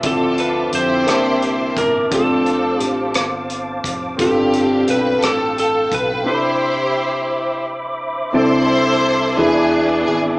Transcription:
Already playing: tonewheel organ E5
0.03 fingered electric bass D2, grand piano D3 C4 D4 E4 A4, tonewheel organ C4 A5 D6, string section C4 F4, electric slide guitar A4, kick, closed hi-hat
0.08 grand piano F3, string section A4
0.38 electric slide guitar B4, closed hi-hat
0.72 fingered electric bass F2, string section E4 G4 C5, electric slide guitar C5, closed hi-hat
1.06 fingered electric bass C2, grand piano C3 A#3 D4 E4 A5, tonewheel organ A#4 E5, cross-stick, closed hi-hat
1.42 closed hi-hat
1.77 fingered electric bass G1, electric slide guitar A#4, string section A#4, kick, closed hi-hat
2.10 fingered electric bass F1, grand piano C4 D4 F4 A4, string section C4 D4 A4, tonewheel organ C5 F5, kick, closed hi-hat
2.14 electric slide guitar A4
2.46 closed hi-hat
2.80 fingered electric bass A1, electric slide guitar G4, closed hi-hat
3.14 fingered electric bass G1, cross-stick, closed hi-hat
3.50 closed hi-hat
3.84 fingered electric bass F1, kick, closed hi-hat
4.17 fingered electric bass G1, grand piano G2 C4 F4 G4 A4, string section G4, tonewheel organ A4 G5, kick, closed hi-hat
4.21 string section C4 D4, electric slide guitar G4
4.53 closed hi-hat
4.87 fingered electric bass B1, string section B4, electric slide guitar B4, closed hi-hat
5.22 fingered electric bass A1, string section A4, electric slide guitar A4, cross-stick, closed hi-hat
5.56 string section A4, electric slide guitar A4, closed hi-hat
5.92 fingered electric bass B1, string section B4, electric slide guitar B4, kick, closed hi-hat
6.24 grand piano C3 C4 D4 E4, string section E4 G4 C5, tonewheel organ C5 E5 B5 D6
6.28 grand piano A4, electric slide guitar C5
6.35 grand piano B5
8.33 fingered electric bass C2, grand piano C3 C4 D4 E4 A4, string section E4 A4 C5, tonewheel organ C5 E5 A5 D6
9.37 fingered electric bass E2, grand piano E3 D4 E4 G#4 B4, string section G#4, tonewheel organ D5 G#5
9.41 string section B3 D4
10.06 fingered electric bass G#1, string section G#4

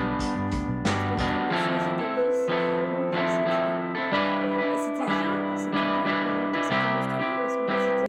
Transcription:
Already playing: picked electric bass B1, clean electric guitar G3 B3 D4, analog synth pad G3 B3 D4 F#5, soft synth lead G4
0.19 kick, closed hi-hat
0.35 picked electric bass G2
0.52 picked electric bass D2, kick, closed hi-hat
0.68 picked electric bass B1
0.83 picked electric bass G1, clean electric guitar G3 B3, snare, closed hi-hat
0.88 clean electric guitar D4 F#4
1.17 picked electric bass E1, clean electric guitar G3 B3 D4 F#4, kick, closed hi-hat
1.50 clean electric guitar F3 C4 E4 A4
1.99 clean electric guitar C4 E4 A4
2.16 soft synth lead B4
2.48 clean electric guitar F3 C4 E4 A4, soft synth lead B4
2.82 soft synth lead C5
3.13 clean electric guitar F3 C4 E4 A4, soft synth lead E5
3.46 clean electric guitar F3 C4 E4 A4
3.95 clean electric guitar C4 E4 A4
4.12 clean electric guitar G3 D4 E4 B4, soft synth lead D5
4.44 soft synth lead B4
4.58 clean electric guitar E4 B4
4.63 clean electric guitar D4
5.07 clean electric guitar G3 D4 E4 B4
5.73 clean electric guitar G3 D4 E4 B4
6.05 clean electric guitar G3 D4 E4 B4
6.53 clean electric guitar D4 E4 B4
6.70 clean electric guitar C3 G3 C4 E4 G4
7.19 clean electric guitar C4 E4 G4
7.37 soft synth lead B4
7.68 clean electric guitar G3 C4 E4 G4, soft synth lead B4
8.03 soft synth lead C5

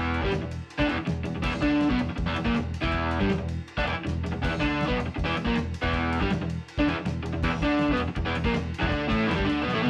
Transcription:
Already playing: picked electric bass E1, overdriven electric guitar E2 E3
0.14 ride
0.22 picked electric bass G1, overdriven electric guitar G2 G3, kick
0.31 picked electric bass E1, overdriven electric guitar E2, snare, ride
0.42 picked electric bass E1, overdriven electric guitar E2
0.51 ride
0.70 ride
0.78 picked electric bass D2, overdriven electric guitar D3 D4, kick
0.87 overdriven electric guitar E2 E3, ride
0.92 picked electric bass E1
0.98 muted overdriven electric guitar stroke, muted picked electric bass stroke
1.06 picked electric bass E1, overdriven electric guitar E2, snare, ride
1.24 picked electric bass E1, overdriven electric guitar E2, ride
1.35 picked electric bass E1, overdriven electric guitar E2
1.43 picked electric bass E1, overdriven electric guitar E2 E3, kick, crash
1.54 picked electric bass E1, overdriven electric guitar E2
1.62 picked electric bass D2, overdriven electric guitar D3 D4, kick, ride
1.81 snare, ride
1.90 picked electric bass B1, overdriven electric guitar B2 B3, kick
1.99 picked electric bass E1, overdriven electric guitar E2, ride
2.10 muted overdriven electric guitar stroke, muted picked electric bass stroke
2.17 picked electric bass E1, overdriven electric guitar E2, kick, ride
2.26 picked electric bass E1, overdriven electric guitar E2 E3
2.35 picked electric bass E1, overdriven electric guitar E2, ride
2.44 picked electric bass A#1, overdriven electric guitar A#2 A#3, kick
2.54 picked electric bass E1, overdriven electric guitar E2, snare, ride
2.74 ride
2.81 picked electric bass E1, overdriven electric guitar E2 E3, kick
2.92 kick, ride
3.11 ride
3.20 picked electric bass G1, overdriven electric guitar G2 G3, kick
3.30 picked electric bass E1, overdriven electric guitar E2, snare, ride
3.38 picked electric bass E1, overdriven electric guitar E2
3.48 ride
3.68 ride
3.77 picked electric bass D2, overdriven electric guitar D3 D4, kick
3.84 picked electric bass E1, overdriven electric guitar E2 E3, ride
3.94 muted overdriven electric guitar stroke, muted picked electric bass stroke
4.05 picked electric bass E1, overdriven electric guitar E2, snare, ride
4.24 picked electric bass E1, overdriven electric guitar E2, ride
4.32 picked electric bass E1, overdriven electric guitar E2
4.42 picked electric bass E1, overdriven electric guitar E2 E3, kick, crash
4.50 picked electric bass E1, overdriven electric guitar E2
4.59 picked electric bass D2, overdriven electric guitar D3 D4, kick, ride
4.81 snare, ride
4.86 picked electric bass B1, overdriven electric guitar B2 B3, kick
4.97 picked electric bass E1, overdriven electric guitar E2, ride
5.07 muted overdriven electric guitar stroke, muted picked electric bass stroke
5.16 picked electric bass E1, overdriven electric guitar E2, kick, ride
5.24 picked electric bass E1, overdriven electric guitar E2 E3
5.35 picked electric bass E1, overdriven electric guitar E2, ride
5.45 picked electric bass A#1, overdriven electric guitar A#2 A#3, kick
5.53 picked electric bass E1, overdriven electric guitar E2, snare, ride
5.74 ride
5.82 picked electric bass E1, overdriven electric guitar E2 E3, kick
5.93 kick, ride
6.12 ride
6.21 picked electric bass G1, overdriven electric guitar G2 G3, kick
6.30 picked electric bass E1, overdriven electric guitar E2, snare, ride
6.39 picked electric bass E1, overdriven electric guitar E2
6.50 ride
6.68 ride
6.78 picked electric bass D2, overdriven electric guitar D3 D4, kick
6.86 picked electric bass E1, overdriven electric guitar E2 E3, ride
6.99 muted overdriven electric guitar stroke
7.05 picked electric bass E1, overdriven electric guitar E2, snare, ride
7.22 picked electric bass E1, overdriven electric guitar E2, ride
7.33 picked electric bass E1, overdriven electric guitar E2
7.43 picked electric bass E1, overdriven electric guitar E2 E3, kick, crash
7.52 picked electric bass E1, overdriven electric guitar E2
7.61 picked electric bass D2, overdriven electric guitar D3 D4, kick, ride
7.79 snare, ride
7.88 picked electric bass B1, overdriven electric guitar B2, kick
7.93 picked electric bass E1, overdriven electric guitar B3, ride
8.00 overdriven electric guitar E2
8.08 muted picked electric bass stroke, muted overdriven electric guitar stroke
8.16 picked electric bass E1, overdriven electric guitar E2, kick, ride
8.25 picked electric bass E1, overdriven electric guitar E2 E3
8.35 picked electric bass E1, overdriven electric guitar E2, ride
8.44 picked electric bass A#1, overdriven electric guitar A#2 A#3, kick
8.53 picked electric bass E1, overdriven electric guitar E2, snare, ride
8.74 ride
8.79 picked electric bass E1, overdriven electric guitar E2 E3, kick
8.87 overdriven electric guitar D3 D4
8.91 picked electric bass D2, kick, ride
9.09 picked electric bass A1, overdriven electric guitar A2 A3, kick, ride
9.27 picked electric bass E1, overdriven electric guitar E2 E3, ride
9.32 overdriven electric guitar G2, snare
9.36 picked electric bass G1, overdriven electric guitar G3, kick
9.45 picked electric bass D2, overdriven electric guitar D3 D4
9.49 ride
9.63 overdriven electric guitar B2 B3
9.67 picked electric bass B1, snare
9.74 picked electric bass A1, overdriven electric guitar A2 A3
9.82 picked electric bass B1, overdriven electric guitar B2 B3, high tom

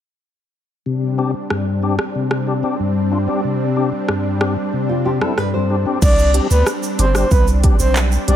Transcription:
0.86 tonewheel organ C3, analog synth pad G3 C4 D4
1.18 tonewheel organ C4 D4 G4
1.50 tonewheel organ G2, cross-stick
1.82 tonewheel organ C4 D4 G4
1.99 cross-stick
2.15 tonewheel organ C3
2.31 cross-stick
2.47 tonewheel organ D4 G4
2.63 tonewheel organ C4 D4 G4
2.80 tonewheel organ G2
3.11 tonewheel organ D4 F4
3.28 tonewheel organ C4 D4 G4
3.44 tonewheel organ C3
3.76 tonewheel organ C4 D4 G4
4.09 tonewheel organ G2, cross-stick
4.40 tonewheel organ C4 D4 G4, cross-stick
4.73 tonewheel organ C3
4.89 nylon-string guitar F4
5.05 tonewheel organ D4 F4, nylon-string guitar G4
5.21 tonewheel organ C4 D4 E4, nylon-string guitar A4, cross-stick
5.38 tonewheel organ G2, nylon-string guitar B4, cross-stick
5.54 nylon-string guitar C5
5.69 tonewheel organ D4 G4
5.86 tonewheel organ C4 D4 G4
6.02 sub bass C2, analog synth pad G3 C4 D4, soft synth lead D5, kick, crash, shaker
6.18 shaker
6.34 tonewheel organ G3 C4 D4 G4, closed hi-hat, shaker
6.51 sub bass D2, soft synth lead B4, shaker
6.67 cross-stick, shaker
6.83 shaker
6.98 sub bass G1, tonewheel organ D4 G4, soft synth lead C5, closed hi-hat, shaker
7.15 tonewheel organ G3 C4 D4 G4, soft synth lead C5, cross-stick, shaker
7.31 sub bass C2, soft synth lead B4, kick, shaker
7.47 shaker
7.63 tonewheel organ G3 C4 D4 G4, kick, closed hi-hat, shaker
7.79 sub bass B1, soft synth lead C5, shaker
7.96 clap, shaker
8.12 shaker
8.27 sub bass B1, tonewheel organ G3 C4 D4 G4, soft synth lead D5, closed hi-hat, shaker

